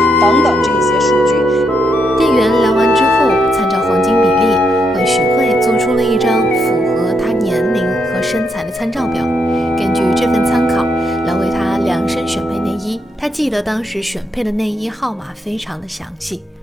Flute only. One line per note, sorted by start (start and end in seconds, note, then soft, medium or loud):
0.00 0.62 C6 loud
0.61 1.41 B5 medium
1.67 1.94 C6 medium
1.93 2.22 D6 medium
2.20 2.47 C6 medium
2.48 2.74 B5 medium
2.74 3.31 A5 loud
3.30 3.85 G5 medium
3.83 4.96 G#5 loud
4.97 5.85 F#5 medium
6.19 6.52 G5 medium
6.51 6.79 F#5 medium
6.80 7.51 E5 medium
7.49 8.96 D#5 medium
8.96 12.72 G5 medium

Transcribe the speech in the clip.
等等这一些数据。店员量完之后，参照黄金比例，为许慧做出了一张符合她年龄和身材的参照表。根据这份参考来为她量身选配内衣，她记得当时选配的内衣号码非常的详细。